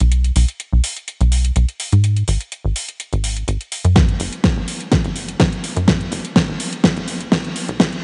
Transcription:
0.00 analog synth bass B1, closed hi-hat
0.12 closed hi-hat
0.24 closed hi-hat
0.36 analog synth bass B1, open hi-hat
0.48 closed hi-hat
0.60 closed hi-hat
0.73 analog synth bass B1
0.84 open hi-hat
0.96 closed hi-hat
1.08 closed hi-hat
1.21 analog synth bass B1, closed hi-hat
1.32 open hi-hat
1.45 closed hi-hat
1.56 analog synth bass B1, closed hi-hat
1.69 closed hi-hat
1.80 open hi-hat
1.93 analog synth bass G#2, closed hi-hat
2.04 closed hi-hat
2.17 closed hi-hat
2.28 analog synth bass G#1, open hi-hat
2.41 closed hi-hat
2.52 closed hi-hat
2.65 analog synth bass G#1
2.76 open hi-hat
2.89 closed hi-hat
3.00 closed hi-hat
3.13 analog synth bass G#1, closed hi-hat
3.24 open hi-hat
3.37 closed hi-hat
3.48 analog synth bass G#1, closed hi-hat
3.61 closed hi-hat
3.72 open hi-hat
3.85 analog synth bass F#2, closed hi-hat
3.96 kick, snare, closed hi-hat
4.09 closed hi-hat
4.20 analog synth bass F#1, open hi-hat
4.33 closed hi-hat
4.44 kick, snare, closed hi-hat
4.57 analog synth bass F#1
4.68 open hi-hat
4.81 closed hi-hat
4.92 kick, snare, closed hi-hat
5.05 analog synth bass F#1, closed hi-hat
5.16 open hi-hat
5.28 closed hi-hat
5.40 analog synth bass F#1, kick, snare, closed hi-hat
5.53 closed hi-hat
5.64 open hi-hat
5.77 analog synth bass F#2, closed hi-hat
5.88 kick, snare, closed hi-hat
6.01 closed hi-hat
6.12 analog synth bass F#1, open hi-hat
6.25 closed hi-hat
6.36 kick, snare, closed hi-hat
6.49 analog synth bass F#1
6.60 open hi-hat
6.73 closed hi-hat
6.84 kick, snare, closed hi-hat
6.97 analog synth bass F#1, closed hi-hat
7.08 open hi-hat
7.21 closed hi-hat
7.32 analog synth bass F#1, kick, snare, closed hi-hat
7.45 closed hi-hat
7.56 open hi-hat
7.68 analog synth bass B1, closed hi-hat
7.80 kick, snare, closed hi-hat
7.93 closed hi-hat

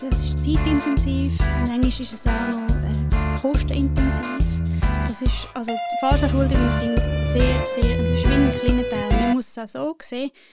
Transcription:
0.12 fingered electric bass D2, kick, cross-stick, closed hi-hat, cabasa
0.37 cabasa
0.54 clean electric guitar A3 D4 F4, kick, closed hi-hat, cabasa
0.80 clean electric guitar A3 D4 F4, closed hi-hat, cabasa
0.97 fingered electric bass E2, kick, closed hi-hat, cabasa
1.23 cabasa
1.40 fingered electric bass D2, clean electric guitar G3 B3 E4, kick, closed hi-hat, cabasa
1.65 closed hi-hat, cabasa
1.82 kick, cross-stick, closed hi-hat, cabasa
2.08 cabasa
2.26 clean electric guitar G3 B3 E4, kick, open hi-hat, cabasa
2.51 closed hi-hat, cabasa
2.68 fingered electric bass D2, kick, closed hi-hat, cabasa
2.93 cabasa
3.11 fingered electric bass D2, clean electric guitar A3 D4 F4, kick, closed hi-hat, cabasa
3.36 closed hi-hat, cabasa
3.54 fingered electric bass D2, kick, cross-stick, closed hi-hat, cabasa
3.79 cabasa
3.97 clean electric guitar A3 D4 F4, kick, closed hi-hat, cabasa
4.22 clean electric guitar A3 D4 F4, closed hi-hat, cabasa
4.40 fingered electric bass E2, kick, closed hi-hat, cabasa
4.65 cabasa
4.82 fingered electric bass D2, clean electric guitar G3 B3 E4, kick, closed hi-hat, cabasa
5.08 closed hi-hat, cabasa
5.26 kick, crash
5.69 lead electric guitar F5
6.11 fingered electric bass D2, lead electric guitar D5, kick, crash
6.37 tonewheel organ D2 A2
6.54 fingered electric bass D2, tonewheel organ F3 A3 D4, clean electric guitar A3 D4 F4, lead electric guitar D5, kick, closed hi-hat
6.80 tonewheel organ D2 A2, closed hi-hat
6.97 fingered electric bass D2, kick, cross-stick, closed hi-hat
7.24 tonewheel organ D2 A2
7.40 tonewheel organ F3 A3 D4, clean electric guitar A3 D4 F4, lead electric guitar C5, kick, closed hi-hat
7.65 closed hi-hat
7.82 fingered electric bass E2, lead electric guitar B4, kick, closed hi-hat
8.09 tonewheel organ E2 B2
8.25 fingered electric bass D2, tonewheel organ E3 G3 B3, clean electric guitar G3 B3 E4, lead electric guitar B4, kick, closed hi-hat
8.51 tonewheel organ E2 B2, closed hi-hat
8.68 kick, cross-stick, closed hi-hat
8.95 tonewheel organ E2 B2
9.11 tonewheel organ E3 G3 B3, clean electric guitar G3 B3 E4, lead electric guitar F5, kick, open hi-hat

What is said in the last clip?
das ist zeitintensiv, manchmal ist es auch noch äh, kostenintensiv. Das ist, also die Falschanschuldigungen sind sehr, sehr ein verschwindend kleiner Teil. Man muss es auch so sehen,